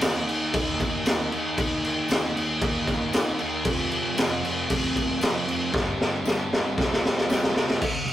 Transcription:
0.01 0.26 D#3 loud
0.01 0.27 A#3 medium
0.01 0.28 D#4 loud
0.01 snare loud
0.01 tambourine loud
0.01 crash loud
0.27 0.52 D#3 medium
0.27 0.52 A#3 medium
0.27 0.53 D#4 loud
0.27 crash medium
0.53 1.05 D#3 loud
0.53 1.05 A#3 loud
0.53 1.06 D#4 loud
0.53 kick loud
0.53 crash medium
0.80 kick medium
0.80 crash medium
1.06 1.31 D#3 medium
1.06 1.32 A#3 medium
1.06 1.32 D#4 medium
1.06 snare loud
1.06 tambourine medium
1.06 crash medium
1.32 1.56 D#3 medium
1.32 1.57 A#3 medium
1.32 1.58 D#4 loud
1.32 crash medium
1.57 2.08 D#3 loud
1.57 2.08 A#3 loud
1.57 2.09 D#4 loud
1.57 kick loud
1.57 crash medium
1.84 crash medium
2.08 2.34 D#3 medium
2.08 2.35 A#3 loud
2.08 2.36 D#4 loud
2.08 snare loud
2.08 tambourine medium
2.08 crash medium
2.36 2.61 D#3 loud
2.36 2.61 A#3 loud
2.36 2.62 D#4 loud
2.36 crash medium
2.61 3.11 D#3 loud
2.61 3.12 A#3 loud
2.61 3.12 D#4 loud
2.61 kick loud
2.61 crash medium
2.87 kick medium
2.87 snare soft
2.87 crash medium
3.13 3.38 D#3 medium
3.13 3.39 A#3 medium
3.13 3.39 D#4 loud
3.13 snare loud
3.13 tambourine loud
3.13 crash medium
3.39 3.64 D#3 medium
3.39 3.64 A#3 medium
3.39 3.64 D#4 medium
3.39 crash medium
3.65 4.16 F2 loud
3.65 4.16 C3 loud
3.65 4.16 F3 loud
3.65 kick loud
3.65 crash medium
3.91 crash medium
4.17 4.42 F2 medium
4.17 4.42 C3 loud
4.17 4.43 F3 loud
4.17 snare loud
4.17 tambourine loud
4.17 crash loud
4.43 4.67 F2 medium
4.43 4.69 C3 loud
4.43 4.69 F3 loud
4.43 crash medium
4.69 5.20 F2 loud
4.69 5.21 C3 loud
4.69 5.21 F3 loud
4.69 kick loud
4.69 crash loud
4.96 kick medium
4.96 crash medium
5.21 5.45 F2 medium
5.21 5.46 C3 medium
5.21 5.47 F3 loud
5.21 snare loud
5.21 tambourine medium
5.21 crash medium
5.46 5.71 F2 medium
5.46 5.71 C3 medium
5.46 5.72 F3 medium
5.46 crash medium
5.72 6.23 G2 medium
5.72 6.24 D3 loud
5.72 6.24 G3 loud
5.72 kick loud
5.72 snare medium
6.01 snare medium
6.24 6.50 G2 medium
6.24 6.50 D3 medium
6.24 6.51 G3 loud
6.24 snare medium
6.24 tambourine loud
6.51 6.75 G2 medium
6.51 6.76 D3 loud
6.51 6.76 G3 loud
6.51 snare medium
6.77 7.27 C3 medium
6.77 7.28 G3 loud
6.77 7.29 C4 loud
6.77 kick loud
6.77 snare medium
6.93 snare medium
7.05 snare loud
7.17 snare medium
7.29 7.53 C3 medium
7.29 7.53 G3 medium
7.29 7.54 C4 medium
7.29 snare loud
7.29 tambourine loud
7.43 snare loud
7.54 7.79 C3 medium
7.54 7.79 G3 medium
7.54 7.80 C4 loud
7.54 snare loud
7.70 snare loud
7.80 7.93 C3 loud
7.80 kick loud
7.80 crash loud
7.94 8.05 C3 medium
8.06 8.13 C3 medium
8.06 tambourine medium

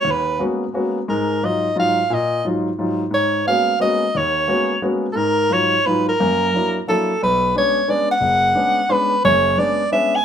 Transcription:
0.00 0.12 C#5 medium
0.05 0.35 D#2 medium
0.11 0.42 B4 medium
0.39 0.63 G#3 soft
0.39 0.63 A#3 soft
0.39 0.63 B3 soft
0.39 0.63 C#4 soft
0.39 0.63 F#4 medium
0.73 0.97 G#3 soft
0.73 0.97 A#3 soft
0.73 0.98 B3 soft
0.73 0.98 C#4 soft
0.73 0.97 F#4 medium
1.08 1.38 G#2 medium
1.08 1.37 G#3 medium
1.08 1.47 A#4 medium
1.43 1.66 G#2 soft
1.43 1.66 F#3 soft
1.43 1.65 D#4 soft
1.43 1.66 F4 medium
1.43 1.77 D#5 medium
1.75 1.99 G#2 soft
1.75 1.99 F#3 soft
1.75 1.99 D#4 soft
1.75 1.99 F4 medium
1.80 2.15 F5 medium
2.10 2.39 A#2 medium
2.10 2.46 D#5 medium
2.45 2.67 G#2 soft
2.45 2.67 F#3 soft
2.45 2.68 D#4 soft
2.45 2.68 F4 medium
2.79 3.01 G#2 soft
2.79 3.02 F#3 soft
2.79 3.02 D#4 soft
2.79 3.02 F4 medium
3.11 3.41 G#2 medium
3.11 3.45 C#5 medium
3.46 3.69 G#3 soft
3.46 3.69 A#3 soft
3.46 3.70 B3 soft
3.46 3.70 C#4 soft
3.46 3.70 F#4 medium
3.46 3.78 F5 medium
3.80 4.03 G#3 medium
3.80 4.03 A#3 soft
3.80 4.03 B3 soft
3.80 4.03 C#4 soft
3.80 4.03 F#4 medium
3.80 4.19 D#5 medium
4.15 4.44 D#2 medium
4.15 4.83 C#5 medium
4.48 4.71 G#3 soft
4.48 4.71 A#3 soft
4.48 4.71 B3 soft
4.48 4.71 C#4 soft
4.48 4.71 F#4 medium
4.82 5.05 G#3 soft
4.82 5.05 A#3 soft
4.82 5.05 B3 soft
4.82 5.05 C#4 soft
4.82 5.05 F#4 medium
5.13 5.45 G#2 medium
5.13 5.18 A4 medium
5.17 5.55 A#4 medium
5.50 5.73 G#2 medium
5.50 5.73 F#3 soft
5.50 5.73 D#4 soft
5.50 5.73 F4 medium
5.50 5.88 C#5 medium
5.86 6.08 G#2 medium
5.86 6.08 F#3 soft
5.86 6.09 D#4 soft
5.86 6.08 F4 medium
5.86 6.07 B4 medium
6.09 6.83 A#4 medium
6.20 6.48 F#2 medium
6.20 6.48 A#3 medium
6.54 6.76 F#3 soft
6.54 6.76 A#3 soft
6.54 6.76 D4 soft
6.54 6.77 E4 soft
6.88 7.10 F#3 soft
6.88 7.10 A#3 soft
6.88 7.10 D4 soft
6.88 7.10 E4 medium
6.88 7.19 A4 medium
7.22 7.50 B1 medium
7.22 7.53 B4 medium
7.55 7.78 G#3 soft
7.55 7.77 B3 soft
7.55 7.78 C#4 soft
7.55 7.78 D4 medium
7.55 7.92 C#5 medium
7.88 8.11 G#3 soft
7.88 8.11 B3 soft
7.88 8.11 C#4 soft
7.88 8.11 D4 medium
7.88 8.11 D5 medium
8.11 8.93 F#5 medium
8.21 8.50 F#1 medium
8.55 8.78 G#3 soft
8.55 8.78 B3 soft
8.55 8.78 C#4 soft
8.55 8.78 D4 medium
8.89 9.12 G#3 medium
8.89 9.12 B3 soft
8.89 9.12 C#4 soft
8.89 9.13 D4 medium
8.89 9.24 B4 medium
9.24 9.53 F#1 medium
9.24 9.53 F#2 medium
9.24 9.60 C#5 medium
9.57 9.80 G#3 soft
9.57 9.80 B3 soft
9.57 9.80 C#4 soft
9.57 9.80 D4 medium
9.57 9.92 D5 medium
9.92 10.14 G#3 medium
9.92 10.15 B3 soft
9.92 10.15 C#4 medium
9.92 10.15 D4 medium
9.92 10.17 E5 medium
10.16 10.24 G#5 loud

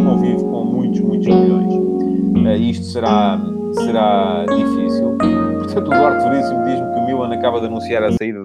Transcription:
0.00 1.26 F#3 medium
0.00 1.27 G#3 medium
0.00 1.29 A#3 medium
0.00 1.30 C#4 medium
0.00 2.37 D4 medium
0.00 2.37 D#4 medium
0.00 1.31 F#4 medium
0.00 1.10 G#4 medium
1.26 2.20 F#3 medium
1.26 2.20 G#3 medium
1.26 2.21 A#3 medium
1.26 2.21 C#4 medium
1.31 2.22 F#4 medium
2.35 5.17 F#2 soft
2.35 5.17 F3 soft
2.35 3.79 A#3 medium
3.06 3.75 G#3 medium
3.06 3.74 G#4 medium
3.77 4.46 A#3 medium
3.77 4.45 A#4 medium
4.48 5.18 C#4 medium
4.48 5.16 C#5 medium
5.20 6.24 F#2 soft
5.20 6.25 F3 soft
5.20 6.25 A#3 medium
5.20 5.90 D#4 medium
5.20 5.94 D#5 medium
5.91 7.32 F4 medium
5.91 7.31 F5 medium
8.08 8.17 F#2 soft
8.08 8.17 F#3 soft
8.08 8.17 A#3 medium

